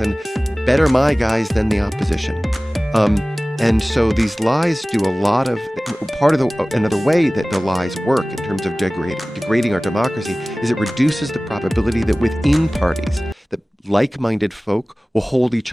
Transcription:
<<
  \new Staff \with { instrumentName = "Clean electric guitar" } { \time 4/4 \key d \minor \tempo 4 = 144 a'8 g'8. a'8 c''8. bes'8 a'8 g'8 | a'8 g'8. a'8 c''8. d''4 g'8 | a'8 g'8. a'8 c''8. bes'8 a'8 g'8 | a'8 g'8. a'8 c''8. d''4 g'8 |
a'8 g'8. a'8 c''8. bes'8 a'8 g'8 | a'8 g'8. a'8 c''8. d''4 g'8 | a'8 g'8. a'8 c''8. bes'8 a'8 g'8 | a'8 g'8. a'8 c''8. d''4 g'8 | }
  \new Staff \with { instrumentName = "Ambient pad" } { \clef bass \time 4/4 \key d \minor r1 | r1 | r1 | <d f a f'>1~ |
<d f a f'>1~ | <d f a f'>1~ | <d f a f'>1~ | <d f a f'>1 | }
  \new Staff \with { instrumentName = "808-style bass" } { \clef bass \time 4/4 \key d \minor d,16 r8 d,4 d,8. d,8 r8 d,8 | d,8 d16 d,8. f,16 d,8. d8 a,16 d8.~ | d8. d,4 d,16 r2 | r1 |
r1 | r1 | r1 | d,8. d,4 d,8. d,8. d,8. | }
  \new DrumStaff \with { instrumentName = "Drums" } \drummode { \time 4/4 hh8 hho16 bd16 hh8. bd16 <hc hh>8 <hh bd>8 hh8 <hh bd>8 | <hh bd>8 hh16 bd16 hh8. bd16 <hc hh>8 <hh bd>8 hh16 bd16 hh8 | hh8 hho16 bd16 hh8. bd16 <hc hh>8 hh8 hh8 hh32 hh32 hh32 hh32 | hh8 hh8 hh4 <hc hh>8 hh8 hh8 hh8 |
hh8 hho8 hh4 <hc hh>8 hh8 hh8 hh8 | hh8 hh8 hh4 <hc hh>8 hh8 hh8 hh8 | hh8 hho8 hh4 <hc hh>8 hh8 r4 | <hh bd>8 hh16 bd16 hh8. bd16 <hc hh>8 <hh bd>8 hh16 bd16 hh8 | }
>>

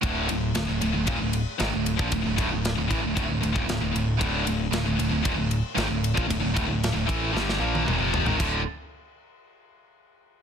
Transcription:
<<
  \new Staff \with { instrumentName = "Distorted electric guitar" } { \clef bass \time 4/4 \key d \minor \tempo 4 = 115 <d, a, d>8 <d, a,>8 <d, a,>16 <d, a,>16 <d, a,>16 <d, a,>16 <ees, bes,>16 <d, a,>8 r16 <gis, ees>16 <d, a,>8 <bes, f>16 | <d, a,>16 <d, a,>16 <d, a,>16 <d, a,>8 <d, a,>16 <a, e>16 <d, a,>16 <d, a,>16 <d, a,>16 <d, a,>16 <ees, bes,>16 <d, a,>16 <d, a,>16 <d, a,>8 | <d, a, d>8 <d, a,>8 <d, a,>16 <d, a,>16 <d, a,>16 <d, a,>16 <ees, bes,>16 <d, a,>8 r16 <gis, ees>16 <d, a,>8 <bes, f>16 | <d, a,>16 <d, a,>16 <d, a,>16 <d, a,>8 <d, a,>16 <a, e a>8 <g, d g>8 <bes, f bes>8 <ees, bes,>16 <f, c f>8 <gis, ees>16 |
<d, a, d>8 r2. r8 | }
  \new Staff \with { instrumentName = "Distorted electric guitar" } { \clef bass \time 4/4 \key d \minor <d, a, d>8 <d, a,>8 <d, a,>16 <d, a,>16 <d, a,>16 <d, a,>16 <ees, bes,>16 <d, a,>8 r16 <gis, ees>16 <d, a,>8 <bes, f>16 | <d, a,>16 <d, a,>16 <d, a,>16 <d, a,>8 <d, a,>16 <a, e>16 <d, a,>16 <d, a,>16 <d, a,>16 <d, a,>16 <ees, bes,>16 <d, a,>16 <d, a,>16 <d, a,>8 | <d, a, d>8 <d, a,>8 <d, a,>16 <d, a,>16 <d, a,>16 <d, a,>16 <ees, bes,>16 <d, a,>8 r16 <gis, ees>16 <d, a,>8 <bes, f>16 | <d, a,>16 <d, a,>16 <d, a,>16 <d, a,>8 <d, a,>16 <a, e a>8 <g, d g>8 <bes, f bes>8 <ees, bes,>16 <f, c f>8 <gis, ees>16 |
<d, a, d>8 r2. r8 | }
  \new Staff \with { instrumentName = "Picked electric bass" } { \clef bass \time 4/4 \key d \minor d,,8 d,,8 d,,16 d,,16 d,,16 d,,16 ees,,16 d,,8 r16 gis,,16 d,,8 bes,,16 | d,,16 d,,16 d,,16 d,,8 d,,16 a,,16 d,,16 d,,16 d,,16 d,,16 ees,,16 d,,16 d,,16 d,,8 | d,,8 d,,8 d,,16 d,,16 d,,16 d,,16 ees,,16 d,,8 r16 gis,,16 d,,8 bes,,16 | d,,16 d,,16 d,,16 d,,8 d,,16 a,,8 g,,8 bes,,8 ees,,16 f,,8 gis,,16 |
d,,8 r2. r8 | }
  \new DrumStaff \with { instrumentName = "Drums" } \drummode { \time 4/4 <bd cymr>8 cymr8 <cymr sn>8 cymr8 <bd cymr>8 cymr8 <cymr sn>8 cymr16 bd16 | <bd cymr>8 <bd cymr>8 <cymr sn>8 <bd cymr>8 <bd cymr>8 cymr16 bd16 <cymr sn>8 cymr8 | <bd cymr>8 cymr8 <cymr sn>8 cymr8 <bd cymr>8 cymr8 <cymr sn>8 cymr16 bd16 | <bd cymr>8 <bd cymr>8 <cymr sn>8 <bd cymr>8 sn16 sn8 tommh16 toml8 tomfh16 tomfh16 |
<cymc bd>4 r4 r4 r4 | }
>>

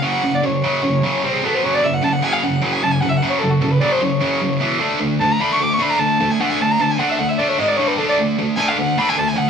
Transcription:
<<
  \new Staff \with { instrumentName = "Fiddle" } { \time 4/4 \key fis \minor \tempo 4 = 151 fis''8. d''16 cis''2 r16 gis'16 a'16 bis'16 | cis''16 d''16 e''16 fis''16 a''16 fis''16 gis''16 eis''16 fis''8. gis''16 a''16 gis''16 fis''16 e''16 | fis''16 cis''16 a'16 fis'16 a'16 b'16 d''16 bis'16 cis''4. r8 | r4 a''16 ais''16 b''16 cis'''16 d'''16 cis'''16 b''16 ais''16 a''8. gis''16 |
fis''16 gis''16 a''16 ais''16 a''16 gis''16 fis''16 e''16 fis''16 e''16 d''16 cis''16 dis''16 d''16 cis''16 b'16 | a'16 d''16 r4 gis''16 eis''16 fis''8 b''16 gis''16 a''16 gis''16 fis''16 r16 | }
  \new Staff \with { instrumentName = "Distorted electric guitar" } { \clef bass \time 4/4 \key fis \minor <fis, cis fis>8 <fis, cis>8 <fis, cis>8 <fis, cis fis>8 <fis, cis>8 <fis, cis fis>8 <c g c'>8 <b, fis b>8 | <fis, cis fis>8 <fis, cis>8 <fis, cis>8 <fis, cis fis>8 <fis, cis>8 <fis, cis fis>8 <fis, cis>8 <fis, cis>8 | <fis, cis fis>8 <fis, cis>8 <fis, cis>8 <fis, cis fis>8 <fis, cis>8 <fis, cis fis>8 <fis, cis>8 <e, b, e>8 | <d a d'>8 <d a>8 <d a>8 <d a d'>8 <d a>8 <d a d'>8 <d a>8 <d a>8 |
<d a d'>8 <d a>8 <d a>8 <d a d'>8 <d a>8 <d a d'>8 <gis, dis gis>8 <g, d g>8 | <d a d'>8 <d a>8 <d a>8 <d a d'>8 <d a>8 <d a d'>8 <d a>8 <d a>8 | }
>>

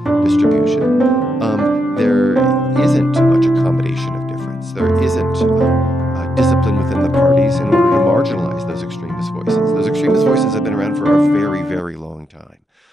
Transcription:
<<
  \new Staff \with { instrumentName = "Felt piano" } { \time 3/4 \key bes \lydian \tempo 4 = 76 d'8 a8 b16 c'8. d'8 b8 | c'8 d'8 e'4. r8 | a8. a16 c'4 c'8. d'16 | des'8. f'16 des'4 r4 |
a8. a16 c'4 d'4 | }
  \new Staff \with { instrumentName = "Harp" } { \clef bass \time 3/4 \key bes \lydian g,8 d8 g8 d8 g8 d8 | c8 g8 c8 g8 c'8 g8 | f,8 c8 f,8 c8 f,8 c8 | bes,8 f8 bes,8 f8 bes,8 f8 |
d8 d8 d8 d8 d8 d8 | }
>>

